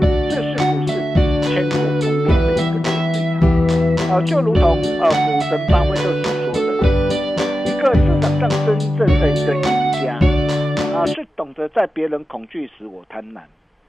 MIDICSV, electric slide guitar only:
0, 0, Header, 1, 2, 480
1, 0, Start_track
1, 0, Key_signature, 2, "major"
1, 0, Tempo, 566091
1, 17, Time_signature, 4, 2, 24, 8
1, 9459, End_track
2, 0, Start_track
2, 0, Title_t, "Electric slide guitar"
2, 0, Program_c, 0, 29
2, 26, Note_on_c, 0, 74, 104
2, 508, Note_on_c, 0, 78, 103
2, 516, Note_off_c, 0, 74, 0
2, 571, Note_off_c, 0, 78, 0
2, 755, Note_on_c, 0, 76, 107
2, 970, Note_off_c, 0, 76, 0
2, 993, Note_on_c, 0, 74, 108
2, 1232, Note_off_c, 0, 74, 0
2, 1242, Note_on_c, 0, 71, 103
2, 1716, Note_off_c, 0, 71, 0
2, 1719, Note_on_c, 0, 69, 81
2, 1932, Note_off_c, 0, 69, 0
2, 1954, Note_on_c, 0, 71, 99
2, 2192, Note_off_c, 0, 71, 0
2, 2193, Note_on_c, 0, 76, 106
2, 2256, Note_off_c, 0, 76, 0
2, 2428, Note_on_c, 0, 76, 88
2, 3589, Note_off_c, 0, 76, 0
2, 3870, Note_on_c, 0, 74, 104
2, 4353, Note_on_c, 0, 78, 100
2, 4358, Note_off_c, 0, 74, 0
2, 4587, Note_on_c, 0, 76, 94
2, 4592, Note_off_c, 0, 78, 0
2, 4829, Note_off_c, 0, 76, 0
2, 4834, Note_on_c, 0, 74, 111
2, 5072, Note_off_c, 0, 74, 0
2, 5078, Note_on_c, 0, 71, 96
2, 5515, Note_off_c, 0, 71, 0
2, 5557, Note_on_c, 0, 69, 84
2, 5794, Note_off_c, 0, 69, 0
2, 5800, Note_on_c, 0, 71, 103
2, 6013, Note_off_c, 0, 71, 0
2, 6029, Note_on_c, 0, 74, 100
2, 6260, Note_off_c, 0, 74, 0
2, 6271, Note_on_c, 0, 74, 77
2, 7430, Note_off_c, 0, 74, 0
2, 7711, Note_on_c, 0, 74, 88
2, 8067, Note_off_c, 0, 74, 0
2, 8067, Note_on_c, 0, 73, 88
2, 8189, Note_on_c, 0, 78, 96
2, 8198, Note_off_c, 0, 73, 0
2, 8406, Note_off_c, 0, 78, 0
2, 8426, Note_on_c, 0, 76, 85
2, 8489, Note_off_c, 0, 76, 0
2, 8668, Note_on_c, 0, 74, 105
2, 9459, Note_off_c, 0, 74, 0
2, 9459, End_track
0, 0, End_of_file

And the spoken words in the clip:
这是股市千古不灭的一个定律啊，啊，就如同呃股神巴菲特所说的，一个市场上真正的一个赢家啊，是懂得在别人恐惧时我贪婪。